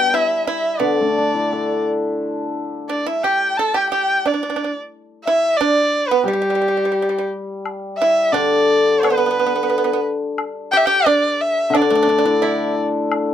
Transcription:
Already playing: hammered dulcimer B2 G4, pipa G4, erhu G5
0.14 pipa E4, erhu E5
0.47 pipa E4, erhu E5
0.80 hammered dulcimer D3, pipa B3, erhu D5
1.01 hammered dulcimer A3
1.12 pipa D4
1.18 hammered dulcimer D4
1.34 hammered dulcimer E4
1.53 hammered dulcimer A4
2.89 pipa D4, erhu D5
3.06 pipa E4, erhu E5
3.24 pipa G4, erhu G5
3.57 pipa A4, erhu A5
3.74 pipa G4, erhu G5
3.90 pipa G4, erhu G5
4.26 pipa D4, erhu D5
4.34 pipa D4
4.43 pipa D4
4.50 pipa D4
4.56 pipa D4
4.64 pipa D4
5.25 pipa E4, erhu E5
5.57 erhu D5
5.61 pipa D4
6.08 pipa B3, erhu B4
6.24 hammered dulcimer G3, erhu G4
6.28 pipa G3
6.33 pipa G3
6.42 pipa G3
6.50 pipa G3
6.55 pipa G3
6.62 pipa G3
6.68 pipa G3
6.77 pipa G3
6.85 pipa G3
6.92 pipa G3
7.02 pipa G3
7.09 pipa G3
7.18 pipa G3
7.66 high woodblock
7.98 pipa E4, erhu E5
8.32 hammered dulcimer D3, pipa D4, erhu D5
9.01 pipa B3, erhu B4, high woodblock
9.10 pipa B3
9.18 pipa B3
9.26 pipa B3
9.31 pipa B3
9.40 pipa B3
9.46 pipa B3
9.56 pipa B3
9.63 pipa B3
9.70 pipa B3
9.78 pipa B3
9.84 pipa B3
9.93 pipa B3
10.38 high woodblock
10.71 pipa G4, erhu G5
10.77 erhu E5
10.86 pipa G4, erhu G5
11.06 pipa D4, erhu D5
11.41 erhu E5
11.70 hammered dulcimer D3, high woodblock
11.75 pipa D4, erhu D5
11.82 pipa D4
11.90 hammered dulcimer A3, pipa D4
11.95 pipa D4
12.03 pipa D4
12.07 hammered dulcimer D4, pipa D4
12.18 pipa D4
12.25 pipa D4, hammered dulcimer E4
12.42 pipa E4, hammered dulcimer A4, low woodblock
13.12 high woodblock

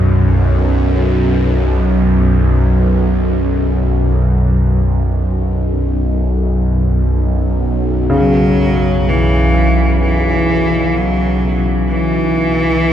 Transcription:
Already playing: synth drone B1 F#2
8.09 synth drone B1, grand piano C#3
8.14 cello F#3
9.09 cello E3
10.02 cello E3
10.96 cello F#3
11.90 cello E3

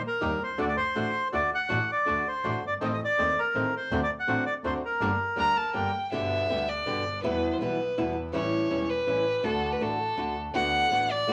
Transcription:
0.07 bandoneon A#4
0.20 double bass D#2, nylon-string guitar D#3 G3 A#3 D#4 G4, bandoneon A#3 D#4 G4
0.40 double bass C2, bandoneon C5
0.57 double bass D2, nylon-string guitar D3 A3 D4 F#4, bandoneon A3 D4 F#4 D5
0.68 bandoneon D5
0.77 bandoneon C5
0.95 double bass A1, nylon-string guitar D3 A3 D4 F#4, bandoneon A3 D4 F#4
1.32 double bass D2, nylon-string guitar D3 A3 D4 F#4, bandoneon A3 D4 F#4 D5
1.55 bandoneon F#5
1.69 double bass A1, nylon-string guitar D3 A3 D4 F#4, bandoneon A3 D4 F#4
1.92 bandoneon D5
2.06 double bass D2, nylon-string guitar D3 A3 D4 F#4, bandoneon A3 D4 F#4
2.28 bandoneon C5
2.43 double bass A1, nylon-string guitar D3 A3 D4 F#4, bandoneon A3 D4 F#4
2.63 double bass G1
2.67 bandoneon D5
2.80 double bass A1, nylon-string guitar D#3 A3 C4, bandoneon A3 C4 D#4
2.85 bandoneon D#5
2.94 bandoneon D#5
3.05 bandoneon D5
3.18 double bass D#2, nylon-string guitar D#3 A3 C4, bandoneon A3 C4 D#4
3.39 bandoneon A#4
3.54 double bass A1, nylon-string guitar D#3 A3 C4, bandoneon A3 C4 D#4
3.77 bandoneon C5
3.91 double bass D2, nylon-string guitar D3 A3 C4 F#4, bandoneon F#3 C4 D4
4.03 bandoneon D5
4.20 bandoneon F#5
4.27 double bass A1, nylon-string guitar D3 A3 C4 F#4, bandoneon F#3 C4 D4
4.46 bandoneon D5
4.63 double bass D2, nylon-string guitar D3 A3 C4 F#4, bandoneon F#3 C4 D4 C5
4.85 bandoneon A#4
5.00 double bass G1, nylon-string guitar D3 G3 A#3 D4 G4, bandoneon G3 A#3 D4
5.36 double bass D2, nylon-string guitar D3 G3 A#3 D4 G4, bandoneon G3 A#3 D4, violin A#5
5.57 violin A5
5.74 double bass G1, nylon-string guitar D3 G3 A#3 D4 G4, bandoneon G3 A#3 D4, violin G5
6.12 double bass G1, nylon-string guitar B2 D3 G3 B3 G4, bandoneon G3 B3 D4, violin E5
6.49 double bass D2, nylon-string guitar B2 D3 G3 B3 G4, bandoneon G3 B3 D4
6.69 violin D5
6.86 double bass G1, nylon-string guitar B2 D3 G3 B3 G4, bandoneon G3 B3 D4
7.22 double bass E2, nylon-string guitar B2 E3 G3 B3 E4, bandoneon G3 B3 E4, violin B4
7.53 violin C5
7.59 double bass B1, nylon-string guitar B2 E3 G3 B3 E4, bandoneon G3 B3 E4, violin B4
7.96 double bass E2, nylon-string guitar B2 E3 G3 B3 E4, bandoneon G3 B3 E4
8.32 double bass A1, nylon-string guitar E3 G3 C#4 E4, bandoneon A3 C#4 G4, violin C#5
8.69 double bass E1, nylon-string guitar E3 G3 C#4 E4, bandoneon A3 C#4 G4
8.90 violin B4
9.06 double bass A1, nylon-string guitar E3 G3 C#4 E4, bandoneon A3 C#4 G4
9.42 double bass D2, nylon-string guitar D3 A3 D4 F#4, bandoneon A3 D4 F#4, violin A4
9.72 violin B4
9.80 double bass A1, nylon-string guitar D3 A3 D4 F#4, bandoneon A3 D4 F#4, violin A4
10.16 double bass D2, nylon-string guitar D3 A3 D4 F#4, bandoneon A3 D4 F#4
10.53 double bass D2, nylon-string guitar D3 A3 B3 F#4, bandoneon B3 D4 F#4, violin F#5
10.90 double bass A1, nylon-string guitar D3 A3 B3 F#4, bandoneon B3 D4 F#4
11.11 violin D5
11.27 double bass D2, nylon-string guitar D3 A3 B3 F#4, bandoneon B3 D4 F#4

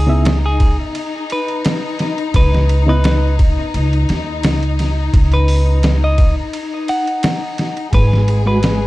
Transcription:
Already playing: upright bass C#2, string section D#4, clean electric guitar G#4
0.07 reed electric piano C#3 B3 E4 E5
0.25 snare, ride
0.46 clean electric guitar G#4
0.60 kick, ride
0.95 ride
1.30 clean electric guitar B4, ride
1.48 ride
1.65 snare, ride
1.99 snare, ride
2.18 ride
2.34 upright bass C#2, clean electric guitar B4, kick, ride
2.54 snare
2.69 ride
2.87 reed electric piano C#3 B3 E4 D#5, clean electric guitar B4
3.04 snare, ride
3.39 kick, ride
3.74 upright bass C#2, ride
3.93 ride
4.09 upright bass D#2, snare, ride
4.43 upright bass C#2, snare, ride
4.63 ride
4.79 snare, ride
5.13 upright bass C#2, kick, ride
5.32 clean electric guitar B4, ride
5.48 open hi-hat
5.83 snare, ride
6.04 clean electric guitar D#5
6.18 kick, ride
6.53 ride
6.88 clean electric guitar F#5, ride
7.07 ride
7.23 snare, ride
7.58 snare, ride
7.77 ride
7.93 upright bass G#1, string section G#3 G#4, clean electric guitar B4, kick, ride
8.13 snare
8.28 ride
8.46 reed electric piano G#3 F#4 B4, clean electric guitar B4
8.63 snare, ride

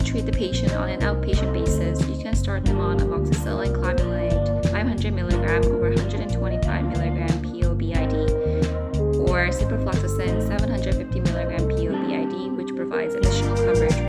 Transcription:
Already playing: clean electric guitar A2 A3 C4 D#4, reed electric piano C4 D#4 C5
0.00 fingered electric bass A1, soft synth lead C5, kick, closed hi-hat
0.18 closed hi-hat
0.33 kick, closed hi-hat
0.52 fingered electric bass A#1
0.65 clean electric guitar A2 C4 D#4, snare, closed hi-hat
1.00 fingered electric bass C2, soft synth lead A#4, closed hi-hat
1.33 fingered electric bass C2, clean electric guitar A2 A3 C4 D#4, soft synth lead A4, kick, closed hi-hat
1.66 fingered electric bass D2, reed electric piano A3 C4 D#4 C5, clean electric guitar C4 D#4, kick, closed hi-hat
1.70 clean electric guitar A3
1.99 snare, closed hi-hat
2.33 fingered electric bass F#1, kick, closed hi-hat
2.63 fingered electric bass G1, clean electric guitar G2 F3 A#3, reed electric piano G3 D4 F4, kick, closed hi-hat
2.68 clean electric guitar D4, soft synth lead G4, reed electric piano A#4
2.99 kick, closed hi-hat
3.16 fingered electric bass D2
3.30 clean electric guitar G2 F3 A#3, snare, closed hi-hat
3.34 clean electric guitar D4, soft synth lead A#4
3.65 fingered electric bass C2, closed hi-hat
3.84 soft synth lead C5, closed hi-hat
3.97 fingered electric bass A#1, clean electric guitar G2 F3 A#3 D4, soft synth lead D5, kick, closed hi-hat
4.30 fingered electric bass G1, clean electric guitar F3 A#3 D4, kick, closed hi-hat
4.63 fingered electric bass F1, snare, closed hi-hat
4.97 fingered electric bass F#1, closed hi-hat
5.29 fingered electric bass G1, clean electric guitar G2 F3 A#3 D4, reed electric piano G3 D4 F4, soft synth lead A#4, kick, closed hi-hat
5.34 reed electric piano A#4
5.48 closed hi-hat
5.63 kick, closed hi-hat
5.82 fingered electric bass G1
5.96 clean electric guitar G2 F3 A#3 D4, soft synth lead D5, snare, closed hi-hat
6.29 fingered electric bass A#1, closed hi-hat
6.50 soft synth lead D#5
6.62 fingered electric bass D2, clean electric guitar G2 F3 A#3 D4, soft synth lead F5, kick, closed hi-hat
6.94 fingered electric bass D2, clean electric guitar A#3 D4, closed hi-hat
6.99 clean electric guitar F3
7.28 snare, closed hi-hat
7.62 fingered electric bass G1, kick, closed hi-hat
7.94 fingered electric bass G#1, clean electric guitar G#2 G3 C4 D#4, reed electric piano C4 D#4 G5, kick, closed hi-hat
7.99 soft synth lead A#4, reed electric piano C5
8.28 kick, closed hi-hat
8.46 fingered electric bass D#2
8.61 clean electric guitar G#2 C4 D#4, snare, closed hi-hat
8.93 fingered electric bass D2, closed hi-hat
8.99 soft synth lead G#4
9.13 closed hi-hat
9.27 fingered electric bass C2, clean electric guitar G3 C4 D#4, soft synth lead C5, kick, closed hi-hat
9.59 fingered electric bass G#1, kick, closed hi-hat
9.92 fingered electric bass G1, soft synth lead A4, snare, closed hi-hat
10.24 fingered electric bass A1, reed electric piano A3 C4 D#4, clean electric guitar A3 C4 D#4, closed hi-hat
10.29 clean electric guitar A2, reed electric piano C5
10.59 fingered electric bass A1, soft synth lead C5, kick, closed hi-hat
10.77 closed hi-hat
10.92 kick, closed hi-hat
11.11 fingered electric bass A#1
11.25 clean electric guitar A2 A3 C4 D#4, snare, closed hi-hat
11.57 fingered electric bass C2, soft synth lead A4, closed hi-hat
11.77 closed hi-hat
11.88 clean electric guitar D3 A3, reed electric piano G3 C4 D4, soft synth lead G4
11.93 clean electric guitar C4 G4, reed electric piano A5
12.24 clean electric guitar C4 G4
12.92 soft synth lead A#4
13.21 fingered electric bass G1, reed electric piano G3 A#3 D4 F4, clean electric guitar G3 D4, string machine A#4 F5 G5 D6, kick, closed hi-hat, shaker
13.26 clean electric guitar F4 A#4, reed electric piano A#4
13.42 closed hi-hat, shaker
13.56 closed hi-hat, shaker
13.74 fingered electric bass A1, closed hi-hat, shaker
13.89 fingered electric bass A#1, soft synth lead D5, snare, closed hi-hat, shaker

